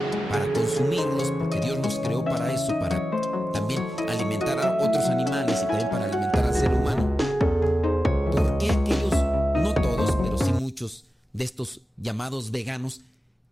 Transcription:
0.00 0.33 C#3 medium
0.00 0.77 E3 medium
0.00 2.87 E3 medium
0.00 2.87 C#4 medium
0.00 2.13 F#4 medium
0.00 0.33 G#4 medium
0.00 2.87 C#5 medium
0.00 0.13 E5 medium
0.00 0.87 F#5 medium
0.00 0.34 G#5 medium
0.00 downlifter medium
0.12 1.19 G#3 medium
0.12 closed hi-hat medium
0.34 0.75 C#3 medium
0.34 0.61 G#4 medium
0.34 closed hi-hat medium
0.55 1.62 C#4 medium
0.55 0.83 A4 medium
0.55 closed hi-hat medium
0.76 1.18 C#3 medium
0.76 3.04 G#4 medium
0.76 closed hi-hat medium
0.98 2.05 D#4 medium
0.98 1.25 C5 medium
0.98 closed hi-hat medium
1.19 1.61 C#3 medium
1.19 1.83 C#5 loud
1.19 closed hi-hat medium
1.41 2.48 E3 medium
1.52 2.32 D#5 medium
1.52 closed hi-hat medium
1.62 2.04 C#3 medium
1.62 closed hi-hat medium
1.83 2.91 G#3 medium
1.83 2.90 C#5 medium
1.83 closed hi-hat medium
2.05 2.47 C#3 medium
2.05 closed hi-hat medium
2.26 2.91 C#4 medium
2.26 2.75 E5 medium
2.37 closed hi-hat medium
2.48 2.91 C#3 medium
2.69 2.91 D#4 medium
2.69 3.97 D#5 medium
2.69 closed hi-hat medium
2.90 3.32 F#3 loud
2.90 6.30 F#3 medium
2.90 6.30 E4 medium
2.90 6.30 A4 medium
2.90 3.18 C#5 medium
2.90 closed hi-hat medium
2.90 swell medium
3.12 4.19 A3 medium
3.12 3.82 C5 medium
3.23 closed hi-hat medium
3.33 3.76 F#3 medium
3.55 4.62 C#4 medium
3.55 closed hi-hat medium
3.76 4.18 F#3 medium
3.76 4.19 C#5 medium
3.76 closed hi-hat medium
3.98 5.05 E4 medium
3.98 4.40 D#5 medium
3.98 closed hi-hat medium
4.19 4.61 F#3 medium
4.19 6.11 C#5 medium
4.19 closed hi-hat medium
4.41 5.48 F#4 medium
4.41 4.68 D#5 medium
4.41 closed hi-hat medium
4.62 5.04 F#3 medium
4.62 5.26 E5 loud
4.62 closed hi-hat medium
4.83 5.90 A3 medium
4.94 6.12 F#5 medium
4.94 closed hi-hat medium
5.05 5.47 F#3 medium
5.05 closed hi-hat medium
5.26 6.34 C#4 medium
5.26 6.99 E5 medium
5.26 closed hi-hat medium
5.48 5.89 F#3 medium
5.48 snare loud
5.48 closed hi-hat medium
5.69 6.33 E4 medium
5.69 7.19 G#5 medium
5.80 closed hi-hat medium
5.91 6.34 F#3 medium
6.12 6.34 F#4 medium
6.12 7.73 F#5 medium
6.12 closed hi-hat medium
6.33 6.64 C#2 loud
6.33 6.75 C#3 medium
6.33 7.19 G#4 medium
6.33 kick loud
6.33 impact medium
6.55 7.62 E3 medium
6.55 8.98 F#4 medium
6.66 6.89 C#2 loud
6.66 kick medium
6.77 7.18 C#3 medium
6.87 6.97 C#3 loud
6.98 7.18 C#2 loud
6.98 8.05 G#3 medium
7.19 7.61 C#3 medium
7.19 7.47 G#4 loud
7.19 snare loud
7.41 8.02 E2 loud
7.41 8.48 C#4 medium
7.41 7.68 A4 medium
7.41 kick medium
7.62 8.04 C#3 medium
7.62 9.89 G#4 medium
7.83 8.91 D#4 medium
7.83 8.11 C5 medium
8.05 8.36 C#2 loud
8.05 8.47 C#3 medium
8.05 8.69 C#5 loud
8.05 kick loud
8.26 9.34 E3 medium
8.37 8.60 C#2 loud
8.37 9.18 D#5 medium
8.37 kick medium
8.48 8.89 C#3 medium
8.59 8.69 D#2 loud
8.69 9.10 C#2 loud
8.69 9.76 G#3 medium
8.69 9.76 C#5 medium
8.69 kick loud
8.90 9.32 C#3 medium
8.90 snare loud
9.12 9.74 C#2 loud
9.12 9.76 C#4 medium
9.12 9.61 E5 medium
9.12 kick medium
9.34 9.76 C#3 medium
9.55 9.76 D#4 medium
9.55 10.59 D#5 medium
9.76 9.99 F#1 loud
9.76 10.18 F#3 loud
9.76 10.04 C#5 medium
9.76 kick loud
9.98 10.08 A2 loud
9.98 10.59 A3 medium
9.98 10.59 C5 medium
10.09 10.31 F#1 loud
10.09 kick medium
10.19 10.59 F#3 medium
10.30 10.40 C#2 loud
10.40 10.59 F#2 loud
10.40 10.59 C#4 medium

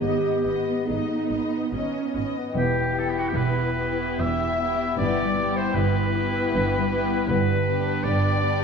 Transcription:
0.00 0.12 G#1 soft
0.00 2.58 G#2 soft
0.00 2.11 B3 soft
0.00 0.45 B3 soft
0.00 0.85 D#4 soft
0.00 0.87 G4 soft
0.00 0.43 D#5 soft
0.44 0.54 G#1 soft
0.44 3.05 B3 soft
0.44 0.88 B3 soft
0.44 0.87 D#5 soft
0.86 0.98 G#1 soft
0.86 1.71 D#4 soft
0.86 1.72 G#4 soft
0.86 1.29 D#5 soft
0.86 1.30 D#5 soft
0.90 1.70 D#4 soft
1.29 1.39 G#1 soft
1.29 2.13 B4 soft
1.29 1.72 D#5 soft
1.72 1.81 G#1 soft
1.72 2.35 C#4 soft
1.72 2.59 D#4 soft
1.72 2.15 D#5 soft
1.72 2.14 D#5 soft
2.14 2.23 G#1 soft
2.14 3.61 B4 soft
2.14 2.55 D#5 soft
2.37 2.56 B3 soft
2.55 3.22 E1 soft
2.55 5.02 E2 soft
2.55 3.22 E2 soft
2.55 2.84 E3 soft
2.55 2.84 B3 soft
2.55 3.30 G4 soft
2.55 3.01 G4 soft
2.81 4.47 B2 soft
2.95 3.75 B3 soft
2.95 3.76 E4 soft
2.95 3.75 G4 soft
2.99 3.12 A4 soft
3.07 4.20 B3 soft
3.07 3.20 G4 soft
3.19 3.29 F#4 soft
3.28 3.38 G4 soft
3.34 4.08 E1 soft
3.34 4.08 E2 soft
3.34 3.91 E4 soft
3.34 4.20 B4 soft
3.34 4.22 B4 medium
3.62 6.00 B4 soft
3.78 4.60 B3 soft
3.78 4.60 E4 soft
3.78 4.60 G4 soft
3.92 5.74 E4 soft
4.20 4.88 E1 soft
4.20 4.87 E2 soft
4.20 4.74 B3 soft
4.20 4.98 E5 medium
4.48 5.03 B2 soft
4.62 4.99 B3 soft
4.62 4.99 E4 soft
4.62 4.99 G4 soft
4.75 5.49 B3 soft
4.97 5.64 G1 soft
4.97 5.64 G2 soft
4.97 7.28 G2 soft
4.97 5.26 E3 soft
4.97 5.26 B3 soft
4.97 5.37 G4 soft
4.97 5.55 D5 medium
4.97 5.58 D5 medium
5.01 5.38 B3 soft
5.01 5.38 E4 soft
5.24 6.76 G3 soft
5.38 6.14 B3 soft
5.38 6.14 E4 soft
5.38 6.14 G4 soft
5.50 6.51 B3 soft
5.57 5.76 C5 medium
5.57 5.76 C5 soft
5.75 6.41 G1 soft
5.75 6.42 G2 soft
5.75 6.25 E4 soft
5.75 7.27 B4 medium
6.01 8.31 B4 soft
6.15 6.90 B3 soft
6.15 6.90 E4 soft
6.15 6.89 G4 soft
6.26 7.32 E4 soft
6.53 7.18 G1 soft
6.53 7.18 G2 soft
6.53 7.02 B3 soft
6.78 8.64 G3 soft
6.90 7.29 B3 soft
6.90 7.29 E4 soft
6.90 7.29 G4 soft
7.04 8.64 B3 soft
7.28 7.94 G1 medium
7.28 8.64 G2 soft
7.28 7.94 G2 medium
7.28 7.57 G3 soft
7.28 7.57 B3 soft
7.28 8.05 B4 medium
7.55 8.64 D3 soft
7.66 8.45 B3 soft
7.66 8.45 D4 soft
7.66 8.44 G4 soft
7.80 8.64 D4 soft
8.03 8.64 G1 medium
8.03 8.64 G2 medium
8.03 8.59 G4 soft
8.03 8.64 D5 medium
8.33 8.64 B4 soft
8.46 8.64 B3 soft
8.46 8.64 D4 soft
8.46 8.64 G4 soft
8.60 8.64 G4 soft

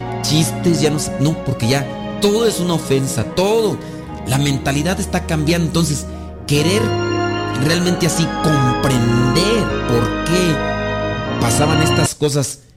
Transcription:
0.00 1.58 A#1 medium
0.00 1.66 A#2 medium
0.00 1.09 F#3 soft
0.00 1.59 F#3 medium
0.00 1.66 A#3 soft
0.00 1.58 C#4 medium
0.00 0.30 F#4 soft
0.00 0.31 F#4 soft
0.00 2.38 C#5 medium
0.00 1.65 A#5 medium
0.00 1.66 A#5 soft
0.05 0.84 G#3 medium
0.05 0.69 C#5 soft
0.05 0.84 C#5 soft
0.05 0.83 F5 medium
0.05 0.80 G#5 medium
0.33 1.10 F#4 soft
0.46 1.08 F#4 soft
0.59 1.66 F#5 soft
0.84 1.62 F#3 medium
0.84 1.47 C#4 soft
0.84 1.66 C#5 soft
0.84 1.62 C#5 medium
0.84 1.58 F#5 medium
1.11 1.66 F#4 soft
1.23 1.62 F#4 soft
1.37 1.66 C#4 soft
1.61 4.03 B1 medium
1.61 4.12 B2 medium
1.61 4.03 D#3 medium
1.61 2.40 G#3 medium
1.61 6.30 D#4 medium
1.61 2.42 D#5 medium
1.61 2.38 G#5 medium
1.89 4.12 B3 soft
2.02 2.66 G#4 soft
2.16 3.79 G#4 soft
2.41 3.22 F3 medium
2.41 3.06 B4 soft
2.41 4.08 B4 medium
2.41 3.50 B4 soft
2.41 3.23 C#5 medium
2.41 3.19 F5 medium
2.69 3.22 D#5 soft
2.82 3.48 G#4 soft
2.96 4.12 G#5 soft
3.22 4.08 D#3 soft
3.22 3.91 D#4 soft
3.22 4.08 B4 soft
3.22 4.04 D#5 soft
3.22 5.17 D#5 soft
3.52 4.12 B4 soft
3.66 4.08 G#4 soft
3.80 4.12 G#4 soft
4.07 6.30 D#2 soft
4.07 6.51 D#2 soft
4.07 6.58 D#3 soft
4.07 6.34 F#3 soft
4.07 4.89 G#3 medium
4.07 6.34 A#4 soft
4.07 4.89 F5 medium
4.07 4.87 G#5 medium
4.37 8.27 F#3 soft
4.51 5.16 F4 soft
4.65 6.58 F#4 soft
4.90 6.11 F#3 soft
4.90 5.56 A#4 soft
4.90 6.14 D#5 soft
4.90 6.09 F#5 soft
4.90 8.81 A#5 soft
5.18 5.72 D#5 soft
5.33 5.98 F#4 soft
5.46 6.58 F#5 soft
5.72 6.38 D#4 soft
5.72 9.63 D#5 soft
6.14 6.54 F5 soft
6.27 6.57 F4 soft
6.37 10.27 G#2 medium
6.41 10.31 D#4 soft
6.46 10.36 G#4 soft
6.51 11.23 G#1 medium
6.51 8.88 G#2 medium
6.51 10.41 B3 soft
6.51 8.09 C#4 medium
6.51 7.69 F4 medium
6.51 7.30 G#4 medium
6.51 7.75 F5 medium
6.51 7.70 F6 loud
6.55 11.23 G#2 medium
6.55 7.70 G#2 medium
6.55 7.76 F4 medium
6.55 6.92 B4 medium
6.55 7.31 F5 medium
6.81 7.24 D#3 soft
6.95 7.35 A#4 medium
7.08 7.50 D#4 soft
7.34 8.12 D#4 medium
7.34 8.12 G#4 medium
7.34 7.77 G#4 soft
7.34 7.74 D#5 medium
7.62 8.03 B4 soft
7.74 8.14 F#3 medium
7.74 8.15 F#4 medium
7.74 8.14 F#4 medium
7.74 8.93 C#5 medium
7.74 8.15 F#5 medium
7.74 8.13 F#6 medium
7.87 8.29 G#4 soft
8.13 8.92 G#3 medium
8.13 8.92 B3 medium
8.13 8.92 D#4 medium
8.13 8.52 G#4 medium
8.13 8.92 G#4 medium
8.13 8.95 G#4 medium
8.13 8.56 B4 soft
8.13 8.92 G#5 medium
8.13 8.92 G#6 medium
8.39 8.82 G#4 soft
8.53 8.91 B4 medium
8.67 9.08 D#4 soft
8.92 11.23 G#2 medium
8.92 9.69 G#3 medium
8.92 9.71 F4 medium
8.92 9.69 F4 medium
8.92 11.27 G#4 medium
8.92 9.30 B4 medium
8.92 9.72 F5 medium
8.92 9.68 F6 loud
9.18 9.59 D#3 soft
9.32 9.70 C#5 medium
9.45 9.86 D#4 medium
9.69 11.27 D#3 medium
9.69 10.08 B3 medium
9.69 11.23 D#4 medium
9.69 11.27 D#4 medium
9.69 10.11 G#4 medium
9.69 11.24 B4 medium
9.69 10.48 D#5 medium
9.69 11.27 D#5 medium
9.69 11.27 D#6 medium
9.96 10.38 B4 medium
10.09 10.47 B3 medium
10.22 10.64 G#4 medium
10.48 11.25 B3 medium
10.48 10.90 B4 medium
10.48 10.88 F5 medium
10.75 11.17 G#4 soft
10.88 12.06 D#5 medium
11.01 11.27 D#4 medium
11.10 12.06 A#2 medium
11.14 12.06 C#4 medium
11.23 12.06 A#1 medium
11.23 12.06 A#2 medium
11.23 11.64 C#4 medium
11.23 12.06 F4 medium
11.23 12.06 C#5 medium
11.23 12.06 F6 loud
11.27 12.06 A#1 medium
11.27 12.06 F3 loud
11.27 12.06 F4 loud
11.27 12.05 A#4 medium
11.27 12.06 F5 loud
11.53 11.96 F2 medium
11.65 12.05 C#4 medium
11.79 12.06 C#4 medium

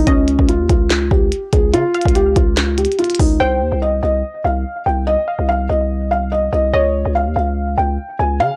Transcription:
0.07 0.38 C#2 loud
0.07 0.46 C#4 loud
0.07 0.46 D#5 loud
0.07 kick loud
0.07 closed hi-hat medium
0.28 closed hi-hat medium
0.39 0.61 C#2 loud
0.39 kick loud
0.49 0.67 F4 medium
0.49 closed hi-hat medium
0.60 0.69 D#2 loud
0.69 1.09 C#2 loud
0.69 1.09 F4 medium
0.69 kick loud
0.69 closed hi-hat medium
0.90 snare loud
0.90 clap loud
0.90 closed hi-hat medium
1.11 1.31 C#2 loud
1.11 1.50 G4 medium
1.11 kick medium
1.32 closed hi-hat medium
1.53 1.75 C#2 loud
1.53 1.71 G#4 medium
1.53 kick loud
1.53 closed hi-hat medium
1.73 1.84 C#3 loud
1.73 2.13 F4 loud
1.73 closed hi-hat medium
1.94 3.36 F5 medium
1.94 closed hi-hat soft
2.01 closed hi-hat medium
2.05 2.35 C#2 loud
2.05 kick loud
2.05 closed hi-hat medium
2.15 2.34 G4 loud
2.15 closed hi-hat loud
2.36 2.87 C#2 loud
2.36 2.75 F4 medium
2.36 kick loud
2.36 closed hi-hat medium
2.57 snare loud
2.57 clap loud
2.57 closed hi-hat medium
2.78 2.96 G4 medium
2.78 closed hi-hat medium
2.85 closed hi-hat medium
2.92 closed hi-hat soft
2.99 3.17 F4 medium
2.99 closed hi-hat soft
3.04 closed hi-hat medium
3.10 closed hi-hat medium
3.15 closed hi-hat medium
3.19 3.39 C#2 loud
3.19 3.38 D#4 medium
3.19 kick loud
3.19 open hi-hat medium
3.40 3.63 C2 loud
3.40 3.79 C5 loud
3.40 3.79 G5 loud
3.61 3.72 D#2 loud
3.72 4.01 C2 loud
3.82 4.00 D#5 medium
4.03 4.23 C2 loud
4.03 4.42 D#5 medium
4.44 4.64 C2 loud
4.44 4.84 F5 medium
4.86 5.17 C2 loud
4.86 5.05 G5 medium
5.07 5.46 D#5 loud
5.28 6.28 F5 medium
5.39 5.68 C2 loud
5.49 5.67 F5 medium
5.69 6.49 C2 loud
5.69 6.09 D#5 medium
6.11 6.30 F5 medium
6.32 6.50 D#5 medium
6.53 6.73 C2 loud
6.53 6.71 D#5 medium
6.73 7.04 C#2 loud
6.73 7.13 C#5 loud
6.73 7.13 D#5 loud
7.05 7.28 C#2 loud
7.15 7.34 F5 medium
7.26 7.36 D#2 loud
7.36 7.76 C#2 loud
7.36 7.75 F5 medium
7.77 7.98 C#2 loud
7.77 8.17 G5 medium
8.19 8.42 C#2 loud
8.19 8.38 G#5 medium
8.40 8.51 C#3 loud
8.40 8.56 F5 loud

